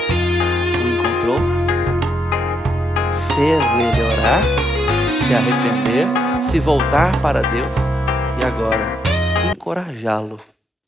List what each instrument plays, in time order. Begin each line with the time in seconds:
Already playing: horn section G#3 D#4 F4
0.09 fingered electric bass F2, lead electric guitar F4, cajon bass
0.40 clean electric guitar D#3 G#3 C4 G#4
0.74 cajon slap
1.05 clean electric guitar D#3 G#3 C4 G#4
1.23 muted fingered electric bass stroke
1.37 fingered electric bass F1, cajon bass
1.69 clean electric guitar D#3 G#3 C4 G#4
1.87 fingered electric bass F1, cajon bass
2.02 cajon slap
2.32 clean electric guitar D#3 G#3 C4 G#4
2.65 fingered electric bass F1, cajon bass
2.96 clean electric guitar D#3 G#3 C4 G#4
3.30 lead electric guitar A#5, cajon slap
3.60 clean electric guitar D#3 G#3 C4 G#4, lead electric guitar G#5
3.80 lead electric guitar F5
3.93 fingered electric bass C#2, horn section B3 C#4, lead electric guitar D#5, cajon bass
4.11 lead electric guitar C#5
4.24 clean electric guitar F3 B3 C#4 G#4, lead electric guitar C5
4.42 fingered electric bass C#2, lead electric guitar B4, cajon bass
4.57 lead electric guitar A#4, cajon slap
4.75 lead electric guitar G#4
4.88 fingered electric bass G#1, clean electric guitar F3 B3 C#4 G#4, lead electric guitar F4
5.06 lead electric guitar D#4, muted fingered electric bass stroke
5.20 fingered electric bass C#3, lead electric guitar B3, cajon bass
5.52 clean electric guitar F3 B3 C#4 G#4
5.85 cajon slap
6.16 clean electric guitar F3 B3 C#4 G#4
6.34 muted fingered electric bass stroke
6.48 fingered electric bass C2, horn section A#3 C4 E4, cajon bass
6.80 clean electric guitar E3 A#3 C4 G4
6.98 fingered electric bass C2, cajon bass
7.13 cajon slap
7.44 clean electric guitar E3 A#3 C4 G4
7.63 cajon slap
7.77 fingered electric bass C2, cajon bass
8.08 clean electric guitar E3 A#3 C4 G4
8.42 cajon slap
8.72 clean electric guitar E3 A#3 C4 G4
9.05 fingered electric bass F2, horn section G#3 D#4 F4, lead electric guitar D#5, cajon bass
9.36 clean electric guitar D#3 G#3 C4 G#4